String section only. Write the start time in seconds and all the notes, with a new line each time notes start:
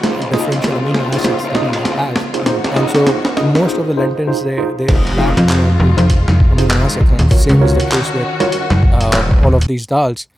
0.03 C#3 C4 F4
2.46 D#3 C#4 F#4
4.89 D#3 G#3 F4
7.32 C#4 F#4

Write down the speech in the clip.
differential amino acids that Hmm. it has, Hmm. and so most of the lentils they they lack one or two amino acids, and same is the case with uh, all of these dals.